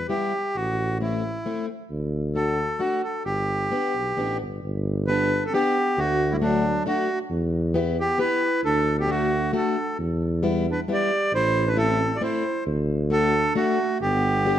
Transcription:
0.08 0.32 G3 soft
0.08 0.32 B3 soft
0.08 0.32 E4 medium
0.08 0.56 G4 medium
0.56 1.43 A1 medium
0.56 0.98 F#4 medium
1.01 1.23 A3 soft
1.01 1.23 C4 soft
1.01 1.23 E4 medium
1.01 1.66 E4 medium
1.46 1.67 A3 medium
1.46 1.68 C4 soft
1.46 1.68 E4 soft
1.91 2.78 D2 loud
2.35 2.57 A3 soft
2.35 2.57 D4 soft
2.35 2.57 F#4 soft
2.35 2.81 A4 medium
2.79 3.01 A3 medium
2.79 3.02 D4 soft
2.79 3.02 F#4 medium
3.03 3.23 A4 medium
3.25 3.71 G1 medium
3.25 4.37 G4 medium
3.72 3.93 B3 medium
3.72 3.93 D4 soft
3.72 3.93 G4 soft
3.95 4.14 B1 soft
4.17 4.39 A1 medium
4.17 4.39 B3 medium
4.17 4.39 D4 soft
4.17 4.39 G4 medium
4.42 4.61 G1 medium
4.63 5.51 G1 loud
5.07 5.30 B3 medium
5.07 5.44 D4 medium
5.07 5.30 D4 soft
5.07 5.30 G4 medium
5.07 5.44 B4 loud
5.46 5.53 C4 soft
5.46 5.53 A4 medium
5.53 5.95 B3 medium
5.53 5.75 B3 medium
5.53 5.75 D4 medium
5.53 6.00 G4 medium
5.53 5.76 G4 medium
5.98 6.84 D2 loud
5.98 6.30 A3 medium
5.98 6.33 F#4 loud
6.32 6.37 G3 medium
6.32 6.36 E4 medium
6.42 6.84 F#3 medium
6.42 6.63 A3 medium
6.42 6.83 D4 medium
6.42 6.64 D4 soft
6.42 6.64 F#4 medium
6.86 7.08 A3 medium
6.86 7.19 A3 medium
6.86 7.08 D4 medium
6.86 7.08 F#4 medium
6.86 7.19 F#4 medium
7.30 8.17 E2 loud
7.74 7.96 B3 medium
7.74 7.96 E4 medium
7.74 7.97 G4 medium
8.00 8.19 B3 medium
8.00 8.19 G4 medium
8.18 8.40 B3 medium
8.18 8.40 E4 soft
8.18 8.62 E4 medium
8.18 8.41 G4 medium
8.18 8.61 B4 loud
8.64 9.52 D2 medium
8.64 8.96 D4 medium
8.64 8.97 A4 loud
8.98 9.08 B3 medium
8.98 9.10 G4 medium
9.08 9.30 A3 medium
9.08 9.51 A3 medium
9.08 9.30 D4 soft
9.08 9.31 F#4 medium
9.08 9.52 F#4 medium
9.53 9.75 A3 medium
9.53 9.76 D4 soft
9.53 9.96 D4 medium
9.53 9.76 F#4 medium
9.53 9.98 A4 medium
9.99 10.86 E2 loud
10.43 10.65 G3 medium
10.43 10.66 B3 medium
10.43 10.66 E4 medium
10.71 10.80 D4 medium
10.71 10.81 B4 medium
10.88 11.10 G3 medium
10.88 11.10 B3 soft
10.88 11.10 E4 medium
10.88 11.32 G4 medium
10.93 11.32 D5 medium
11.33 12.19 A1 loud
11.33 11.66 E4 medium
11.33 11.69 C5 loud
11.67 11.77 D4 medium
11.67 11.77 B4 medium
11.76 11.98 A3 medium
11.76 11.99 C4 soft
11.76 12.14 C4 medium
11.76 11.99 E4 medium
11.76 12.17 A4 loud
12.16 12.22 F#4 soft
12.16 12.22 D5 medium
12.21 12.43 A3 medium
12.21 12.43 C4 medium
12.21 12.43 E4 medium
12.21 12.64 E4 medium
12.21 12.64 C5 medium
12.66 13.54 D2 loud
13.10 13.32 A3 medium
13.10 13.53 D4 medium
13.10 13.32 D4 soft
13.10 13.33 F#4 medium
13.10 13.53 A4 loud
13.55 13.77 A3 medium
13.55 13.98 A3 medium
13.55 13.78 D4 soft
13.55 13.78 F#4 medium
13.55 13.98 F#4 medium
14.01 14.58 G1 loud
14.01 14.58 B3 medium
14.01 14.58 G4 medium
14.45 14.58 B3 soft
14.45 14.58 D4 soft
14.45 14.58 G4 medium

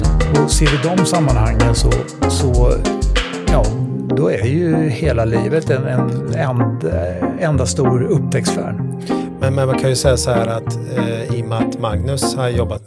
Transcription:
0.00 1.27 D#4 medium
0.00 shaker medium
0.04 0.33 D#2 loud
0.04 kick loud
0.04 maracas medium
0.20 cross-stick loud
0.20 shaker soft
0.20 maracas medium
0.34 0.48 A#3 medium
0.34 0.49 D#4 medium
0.34 0.49 G4 medium
0.34 0.49 A#4 loud
0.34 closed hi-hat medium
0.34 shaker medium
0.52 kick medium
0.52 maracas medium
0.52 shaker medium
0.67 cross-stick medium
0.67 clap loud
0.67 shaker medium
0.67 maracas medium
0.83 shaker medium
0.83 maracas medium
0.97 1.11 A#3 medium
0.97 1.11 D#4 medium
0.97 1.11 G4 medium
0.97 1.12 A#4 loud
0.97 closed hi-hat medium
0.97 shaker medium
0.97 maracas soft
1.14 cross-stick loud
1.14 shaker medium
1.14 maracas medium
1.29 1.73 A#1 loud
1.29 3.77 C4 medium
1.29 maracas medium
1.29 shaker medium
1.46 shaker medium
1.46 maracas soft
1.60 1.73 C4 medium
1.60 1.74 C#4 medium
1.60 1.74 F4 medium
1.60 1.74 A#4 loud
1.60 cross-stick loud
1.60 closed hi-hat medium
1.60 shaker medium
1.60 maracas medium
1.77 1.90 A#1 medium
1.77 kick loud
1.77 shaker medium
1.77 maracas medium
1.91 cross-stick loud
1.91 maracas medium
1.91 shaker medium
2.08 shaker medium
2.08 maracas medium
2.22 2.56 F2 medium
2.22 2.36 C4 medium
2.22 2.36 C#4 medium
2.22 2.36 F4 medium
2.22 2.37 G#4 loud
2.22 closed hi-hat medium
2.22 shaker medium
2.40 high timbale medium
2.40 shaker medium
2.40 maracas medium
2.54 2.83 F1 loud
2.54 kick loud
2.54 shaker medium
2.54 maracas medium
2.71 shaker soft
2.71 maracas medium
2.85 2.98 G#3 medium
2.85 2.99 C4 medium
2.85 2.99 F4 medium
2.85 2.99 G4 loud
2.85 closed hi-hat medium
2.85 shaker medium
3.02 kick medium
3.02 maracas medium
3.02 shaker medium
3.16 cross-stick loud
3.16 clap loud
3.16 shaker medium
3.16 maracas medium
3.33 high timbale medium
3.33 shaker medium
3.33 maracas medium
3.47 3.61 G#3 medium
3.47 3.61 C4 medium
3.47 3.61 F4 medium
3.47 3.62 G4 loud
3.47 kick loud
3.47 closed hi-hat medium
3.47 shaker medium
3.47 maracas soft
3.64 high timbale medium
3.64 shaker medium
3.64 maracas medium
3.79 4.26 C3 medium
3.79 6.27 A#4 medium
4.09 4.23 A#3 medium
4.09 4.23 C4 medium
4.09 4.24 D#4 medium
4.09 4.24 G4 loud
4.42 4.89 G2 medium
4.72 4.86 A#3 medium
4.72 4.86 C4 medium
4.72 4.86 D#4 medium
4.72 4.87 F4 medium
5.04 5.51 D#2 medium
5.34 5.48 G3 medium
5.34 5.48 A#3 medium
5.34 5.49 D#4 medium
5.34 5.49 G4 medium
5.67 6.14 A#2 medium
5.97 6.11 G3 medium
5.97 6.11 A#3 medium
5.97 6.11 D#4 medium
5.97 6.12 G4 medium
6.29 6.76 A#2 medium
6.29 8.77 F3 medium
6.59 6.73 A#3 medium
6.59 6.73 C4 medium
6.59 6.74 C#4 medium
6.59 6.74 F4 medium
6.92 7.39 F2 medium
7.22 7.36 A#3 medium
7.22 7.36 C4 medium
7.22 7.36 C#4 medium
7.22 7.37 F4 medium
7.54 8.01 F2 medium
7.84 7.98 G#3 medium
7.84 7.98 C4 medium
7.84 7.99 F4 medium
7.84 7.99 G4 medium
8.17 8.64 C3 medium
8.47 8.61 G#3 medium
8.47 8.61 C4 medium
8.47 8.61 F4 medium
8.47 8.62 G4 medium
8.79 9.26 C3 medium
8.79 11.27 A#4 medium
9.09 9.23 A#3 medium
9.09 9.24 C4 medium
9.09 9.24 D#4 medium
9.09 9.24 G4 medium
9.42 9.89 G2 medium
9.72 9.86 A#3 medium
9.72 9.86 C4 medium
9.72 9.86 D#4 medium
9.72 9.87 G4 medium
10.04 10.51 D#2 medium
10.35 10.48 G3 medium
10.35 10.49 A#3 medium
10.35 10.49 D#4 medium
10.35 10.49 G4 medium
10.67 11.14 A#2 medium
10.97 11.11 G3 medium
10.97 11.11 A#3 medium
10.97 11.11 D#4 medium
10.97 11.12 A#4 medium
11.29 11.77 A#2 medium
11.29 12.77 F3 medium
11.60 11.73 A#3 medium
11.60 11.74 C4 medium
11.60 11.74 C#4 medium
11.60 11.74 F4 medium
11.92 12.39 F2 medium
12.22 12.36 A#3 medium
12.22 12.36 C4 medium
12.22 12.36 C#4 medium
12.22 12.37 F4 medium
12.54 12.77 F2 medium

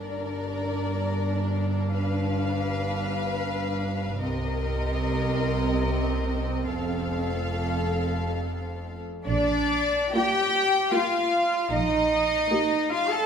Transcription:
0.00 4.17 G1 medium
0.00 4.17 G2 medium
0.00 4.18 D4 medium
0.00 1.90 A#4 medium
0.00 1.91 D5 medium
1.93 4.17 B4 medium
1.93 4.17 F5 medium
4.21 6.68 C2 medium
4.21 6.67 C3 medium
4.21 9.01 C4 medium
4.21 6.64 A#4 medium
4.21 6.64 D#5 medium
6.66 9.05 F1 medium
6.66 9.04 F2 medium
6.66 9.00 A4 medium
6.66 9.00 F5 medium
9.26 9.98 A#1 medium
9.26 10.10 D4 loud
9.26 10.10 D5 medium
9.26 10.11 D5 medium
10.14 10.73 A#3 medium
10.14 10.73 F4 medium
10.14 10.93 G4 loud
10.14 10.93 G5 medium
10.14 10.93 G5 loud
10.92 11.53 A#3 medium
10.92 11.52 F4 medium
10.92 11.73 F4 medium
10.92 11.73 F5 medium
11.73 12.37 A#1 medium
11.73 12.89 D#4 loud
11.73 12.89 D#5 medium
12.52 13.10 A#3 medium
12.52 13.10 G4 medium
12.91 13.10 F4 medium
12.91 13.10 F5 medium
12.91 13.11 F5 medium
13.11 13.25 A4 medium
13.11 13.25 A5 medium

